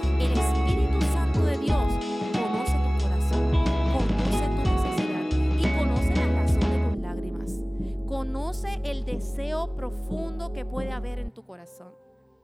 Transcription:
0.00 1.32 C#2 medium
0.00 1.69 E3 medium
0.00 6.94 G#3 medium
0.00 0.34 A3 medium
0.00 0.36 C#4 medium
0.00 0.31 E4 medium
0.00 0.33 E4 medium
0.00 0.34 F#4 medium
0.00 1.64 F#4 medium
0.00 0.39 G#4 medium
0.00 6.94 G#4 medium
0.00 1.63 C#5 medium
0.00 1.63 E6 medium
0.00 closed hi-hat medium
0.23 snare soft
0.34 1.31 A3 medium
0.34 1.31 C#4 medium
0.34 1.32 E4 medium
0.34 1.58 F#4 medium
0.34 closed hi-hat medium
0.39 1.33 G#4 loud
0.55 closed hi-hat soft
0.68 kick medium
0.68 closed hi-hat medium
1.01 snare loud
1.01 closed hi-hat medium
1.34 1.64 A3 medium
1.34 1.65 C#4 medium
1.34 1.65 E4 medium
1.34 1.66 G#4 medium
1.34 kick loud
1.34 closed hi-hat medium
1.54 closed hi-hat soft
1.67 1.97 F#1 loud
1.67 3.29 G#3 medium
1.67 3.30 B3 medium
1.67 3.30 E4 medium
1.67 6.91 G#4 medium
1.67 2.29 G#4 loud
1.67 6.92 B4 medium
1.67 6.91 G#5 medium
1.67 6.92 E6 medium
1.67 kick loud
1.67 closed hi-hat medium
1.71 3.31 G#4 medium
2.01 open hi-hat medium
2.21 snare soft
2.34 2.95 F#4 medium
2.34 snare loud
2.34 closed hi-hat medium
2.54 snare soft
2.67 3.96 C#2 medium
2.67 closed hi-hat medium
3.00 closed hi-hat medium
3.31 4.27 G#3 medium
3.31 4.28 B3 medium
3.31 4.29 E4 medium
3.31 closed hi-hat medium
3.35 4.30 G#4 medium
3.53 3.95 E4 medium
3.53 kick loud
3.66 snare loud
3.66 closed hi-hat medium
3.86 snare medium
3.99 4.62 G#1 loud
3.99 snare medium
3.99 closed hi-hat medium
4.09 snare medium
4.09 closed hi-hat medium
4.18 snare medium
4.18 closed hi-hat medium
4.25 snare loud
4.25 closed hi-hat medium
4.30 5.61 E3 medium
4.30 5.59 G#3 medium
4.30 5.60 B3 medium
4.30 4.62 G#4 medium
4.30 closed hi-hat medium
4.35 5.62 F#4 medium
4.51 closed hi-hat soft
4.65 4.82 F#1 medium
4.65 4.95 F#4 medium
4.65 kick medium
4.65 closed hi-hat medium
4.85 snare medium
4.98 5.59 D#4 medium
4.98 snare loud
4.98 closed hi-hat medium
5.31 5.98 C#2 medium
5.31 closed hi-hat medium
5.51 snare soft
5.63 6.12 G#3 loud
5.63 6.12 B3 medium
5.63 6.85 C#4 medium
5.63 6.13 E4 medium
5.63 6.13 G#4 loud
5.63 snare loud
5.63 closed hi-hat medium
5.96 6.93 D#2 loud
5.96 kick medium
5.96 closed hi-hat medium
6.16 6.59 G#3 medium
6.16 6.59 B3 medium
6.16 6.60 E4 medium
6.16 6.60 B4 medium
6.16 snare loud
6.16 closed hi-hat medium
6.48 kick medium
6.48 closed hi-hat medium
6.62 6.92 G#3 medium
6.62 6.92 B3 medium
6.62 6.93 E4 medium
6.62 6.93 G#4 loud
6.62 snare loud
6.62 closed hi-hat medium
6.94 11.29 F#1 medium
6.94 11.29 G#3 medium
6.94 11.29 A3 medium
6.94 11.29 C#4 medium
6.94 11.29 E4 medium
6.94 11.29 F#4 medium
6.94 11.29 G#4 medium
6.94 11.29 C#5 medium
6.94 9.57 E6 medium
6.94 closed hi-hat medium
6.98 11.29 G#4 medium
7.27 open hi-hat medium
7.47 snare soft
7.60 closed hi-hat medium
7.79 snare soft
7.93 closed hi-hat medium
8.26 closed hi-hat medium
8.59 closed hi-hat medium
8.92 closed hi-hat medium
9.12 snare soft
9.25 closed hi-hat medium
9.58 11.29 F#6 medium
9.58 closed hi-hat medium
9.77 closed hi-hat soft
9.91 closed hi-hat medium
10.11 snare soft
10.24 closed hi-hat medium
10.57 closed hi-hat medium
10.77 snare soft
10.90 closed hi-hat medium
11.10 closed hi-hat soft
11.23 closed hi-hat medium

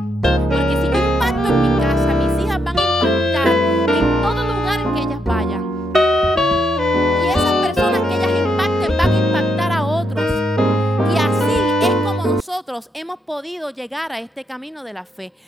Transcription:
0.00 0.21 G#2 medium
0.23 1.30 C#2 medium
0.23 1.40 F3 medium
0.23 1.40 G#3 medium
0.23 1.41 A#3 medium
0.23 1.41 D#4 medium
0.23 0.36 F4 medium
0.23 0.37 C5 medium
0.50 0.89 C#4 medium
0.50 0.90 A#4 medium
0.92 1.21 C4 medium
0.92 1.25 G#4 medium
1.20 1.32 A#3 medium
1.20 1.39 F#4 medium
1.32 1.48 B1 medium
1.32 1.78 A#3 medium
1.37 1.80 G4 medium
1.49 2.71 C2 medium
1.49 2.66 E3 medium
1.49 2.66 A3 medium
1.49 2.66 A#3 medium
1.49 2.66 D4 medium
1.76 2.60 G3 medium
1.76 2.61 E4 medium
2.75 3.96 F2 medium
2.75 3.04 F4 medium
2.75 3.06 D5 loud
3.02 3.15 G3 medium
3.02 3.15 A3 medium
3.02 3.15 C4 medium
3.02 3.44 E4 medium
3.02 3.16 E4 medium
3.02 3.45 C5 loud
3.44 3.97 G3 medium
3.44 3.98 A3 medium
3.44 3.98 C4 medium
3.44 3.98 E4 medium
3.44 3.84 E4 medium
3.44 3.84 B4 loud
3.87 4.30 D4 medium
3.87 4.31 A#4 medium
4.00 5.22 A#1 medium
4.00 4.25 G#3 medium
4.00 4.25 C4 medium
4.00 4.25 D4 medium
4.00 4.26 F4 medium
4.30 5.13 D4 medium
4.30 5.12 G#4 medium
4.84 5.09 G#3 medium
4.84 5.09 C4 medium
4.84 5.09 D4 soft
4.84 5.09 F4 medium
5.26 6.20 D#2 medium
5.26 5.89 F#3 medium
5.26 5.90 A#3 soft
5.26 5.90 C#4 medium
5.26 5.90 F4 medium
5.94 6.34 F#4 medium
5.94 6.34 D#5 loud
6.23 6.36 F2 medium
6.35 6.50 C#2 medium
6.35 6.79 E4 medium
6.35 6.80 C#5 medium
6.51 7.31 E2 medium
6.77 7.35 D4 medium
6.77 7.36 B4 loud
6.94 7.18 G#3 soft
6.94 7.18 B3 soft
6.94 7.18 D4 soft
6.94 7.19 F#4 medium
7.34 7.74 F2 medium
7.34 7.60 G#3 medium
7.34 7.60 B3 medium
7.34 7.61 D4 medium
7.34 7.69 F#4 medium
7.34 7.61 F#4 medium
7.34 7.70 D5 medium
7.76 8.84 F#2 medium
7.76 8.95 G#3 medium
7.76 8.95 A#3 medium
7.76 7.93 F4 medium
7.76 8.95 F4 medium
7.76 7.94 C5 medium
7.76 8.95 C5 medium
7.92 8.04 C4 medium
7.92 8.06 A4 medium
8.03 8.45 C#4 medium
8.03 8.47 A#4 medium
8.44 8.89 C4 medium
8.44 8.91 G#4 medium
8.88 9.02 D#2 medium
8.88 9.86 D#4 medium
8.88 9.87 C5 medium
9.03 10.25 G#2 medium
9.03 10.21 F#3 medium
9.03 10.21 A#3 medium
9.03 10.21 C4 medium
9.03 10.21 D#4 medium
10.17 10.55 D#4 medium
10.17 10.55 A#4 medium
10.29 11.51 G#2 medium
10.57 10.70 G3 medium
10.57 10.70 A#3 medium
10.57 11.01 C4 medium
10.57 10.70 C4 medium
10.57 10.70 D#4 medium
10.57 11.00 G#4 medium
10.98 11.52 G3 medium
10.98 11.52 A#3 medium
10.98 11.16 A#3 medium
10.98 11.52 C4 medium
10.98 11.53 D#4 medium
10.98 11.16 G4 medium
11.15 11.41 C4 medium
11.15 11.40 G#4 medium
11.41 12.21 D4 medium
11.41 12.20 B4 medium
11.55 12.35 G2 medium
11.82 11.95 A3 medium
11.82 11.96 B3 medium
11.82 11.96 D4 medium
11.82 11.96 F4 medium
12.24 12.40 A3 medium
12.24 12.40 B3 medium
12.24 12.40 D4 medium
12.24 12.40 F4 medium

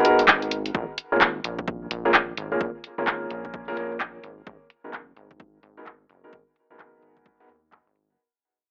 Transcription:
0.05 0.19 B3 medium
0.05 0.19 D#4 medium
0.05 0.19 F#4 medium
0.05 0.19 G#4 medium
0.05 0.19 A#4 medium
0.05 closed hi-hat medium
0.19 0.71 G#1 loud
0.19 closed hi-hat medium
0.28 kick loud
0.28 clap loud
0.42 closed hi-hat soft
0.51 closed hi-hat medium
0.66 closed hi-hat medium
0.75 0.85 A#1 medium
0.75 kick loud
0.98 closed hi-hat medium
1.12 1.41 G#1 medium
1.12 1.22 A#3 medium
1.12 1.22 C#4 medium
1.12 1.21 F4 medium
1.12 1.22 G#4 medium
1.12 1.22 A#4 medium
1.21 kick loud
1.21 clap loud
1.44 1.87 A#1 medium
1.44 closed hi-hat medium
1.59 kick medium
1.68 kick loud
1.91 2.34 A#1 medium
1.91 closed hi-hat medium
2.05 2.15 A#3 medium
2.05 2.15 C#4 medium
2.05 2.15 F4 medium
2.05 2.15 G#4 medium
2.05 2.15 A#4 medium
2.14 kick loud
2.14 clap loud
2.37 2.56 G#1 loud
2.37 closed hi-hat medium
2.52 2.61 A#3 medium
2.52 2.61 C#4 medium
2.52 2.61 F4 medium
2.52 2.61 G#4 medium
2.52 2.61 A#4 medium
2.61 2.71 A#1 loud
2.61 kick loud
2.84 closed hi-hat medium
2.98 3.27 G#1 medium
2.98 3.64 A#3 medium
2.98 3.65 C#4 medium
2.98 3.65 F4 medium
2.98 3.65 G#4 medium
2.98 3.65 A#4 medium
3.07 kick loud
3.07 clap loud
3.30 3.73 A#1 medium
3.30 closed hi-hat medium
3.45 kick medium
3.54 kick loud
3.68 3.75 A#3 medium
3.68 3.75 C#4 medium
3.68 3.75 F4 medium
3.68 3.75 G#4 medium
3.68 3.75 A#4 loud
3.77 4.20 A#1 medium
3.77 3.91 A#3 medium
3.77 3.91 C#4 medium
3.77 3.91 F4 medium
3.77 3.91 G#4 medium
3.77 3.91 A#4 medium
3.77 closed hi-hat loud
4.00 kick loud
4.00 clap loud
4.24 4.42 G#1 loud
4.24 closed hi-hat medium
4.47 4.57 G#1 medium
4.47 kick loud
4.70 closed hi-hat medium
4.84 5.13 F#1 medium
4.84 4.94 B3 medium
4.84 4.94 D#4 medium
4.84 4.94 F#4 medium
4.84 4.94 G#4 medium
4.84 4.94 A#4 medium
4.93 kick loud
4.93 clap loud
5.16 5.59 G#1 medium
5.16 closed hi-hat medium
5.31 kick medium
5.40 kick loud
5.63 6.06 G#1 loud
5.63 closed hi-hat loud
5.77 5.87 B3 medium
5.77 5.87 D#4 medium
5.77 5.87 F#4 medium
5.77 5.87 G#4 medium
5.77 5.87 A#4 medium
5.86 kick loud
5.86 clap loud
6.09 6.28 F#1 loud
6.09 closed hi-hat medium
6.24 6.33 B3 medium
6.24 6.33 D#4 medium
6.24 6.33 F#4 medium
6.24 6.33 G#4 medium
6.24 6.33 A#4 medium
6.33 6.43 G#1 medium
6.33 kick loud
6.56 closed hi-hat medium
6.70 6.99 F#1 medium
6.70 7.37 B3 medium
6.70 7.37 D#4 medium
6.70 7.37 F#4 medium
6.70 7.37 G#4 medium
6.70 7.37 A#4 medium
6.79 kick loud
6.79 clap loud
7.02 7.45 G#1 medium
7.02 closed hi-hat medium
7.17 kick medium
7.26 kick loud
7.40 7.47 B3 medium
7.40 7.47 D#4 medium
7.40 7.47 F#4 medium
7.40 7.47 G#4 medium
7.40 7.47 A#4 medium
7.49 7.81 D#2 medium
7.49 closed hi-hat loud
7.72 kick loud
7.72 clap loud
7.87 8.11 G#1 medium
7.96 closed hi-hat medium
8.10 8.16 F#1 medium

